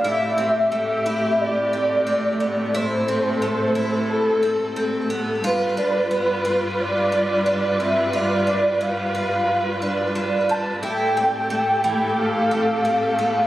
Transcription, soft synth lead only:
X:1
M:4/4
L:1/8
Q:1/4=89
K:Am
V:1 name="Soft synth lead"
e4 d4 | c4 A3 z | B4 d3 e | d2 f3 z2 a |
g4 f4 |]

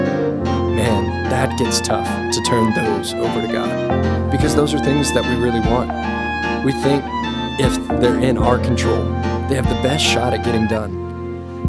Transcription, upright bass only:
X:1
M:3/4
L:1/8
Q:"Swing" 1/4=150
K:Bbmix
V:1 name="Upright bass" clef=bass
B,,,2 G,,,2 A,,,2 | B,,,6 | G,,,2 A,,,2 =B,,,2 | C,,6 |
F,,6 | B,,,4 G,,,2 | F,,,2 G,,,2 =A,,,2 | B,,,6 |
F,,,6 |]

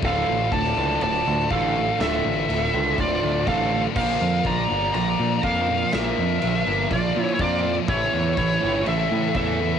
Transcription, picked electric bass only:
X:1
M:4/4
L:1/8
Q:1/4=122
K:Dm
V:1 name="Picked electric bass" clef=bass
D,,, A,,, D,,, ^C,, D,,, D,, A,,,2 | D,,, A,,, D,,, ^C,, D,,, D,, A,,,2 | B,,, F,, B,,, G,,, B,,, B,, F,,2 | B,,, F,, B,,, G,,, B,,, B,, F,,2 |
A,,, E,, A,,, G,,, A,,, A,, E,,2 |]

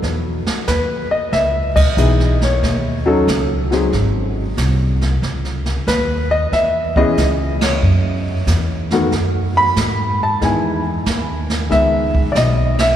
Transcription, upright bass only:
X:1
M:4/4
L:1/8
Q:"Swing" 1/4=92
K:Elyd
V:1 name="Upright bass" clef=bass
E,, z D,, z C,,2 B,,,2 | D,,2 C,,2 G,,,2 ^B,,,2 | C,,2 D,,2 E,,2 C,,2 | F,,2 E,,2 F,,2 G,,2 |
E,,2 D,,2 C,,2 B,,,2 |]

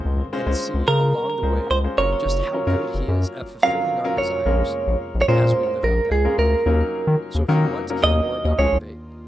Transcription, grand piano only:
X:1
M:4/4
L:1/16
Q:1/4=109
K:Bbm
V:1 name="Grand piano"
[A,DFc] z [A,DFc] [A,DFc]6 z [A,DFc]2 z [A,DFc] [G,DFB]2- | [G,DFB] z [G,DFB] [G,DFB]6 z [G,DFB]2 z [G,DFB]2 z | [A,B,DFB]4- [A,B,DFB] z [A,B,DFB]6 z [A,B,DFB]2 z | [G,B,DEB]4- [G,B,DEB] z [G,B,DEB]2 z [G,B,DEB]4- [G,B,DEB] [F,A,DA]2 |]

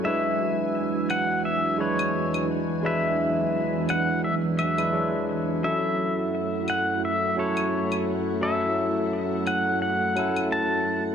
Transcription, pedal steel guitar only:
X:1
M:4/4
L:1/16
Q:"Swing 16ths" 1/4=86
K:F#m
V:1 name="Pedal steel guitar"
e6 f2 e2 c4 z2 | e6 f2 e2 e4 z2 | e6 f2 e2 c4 z2 | e6 f2 f4 a3 z |]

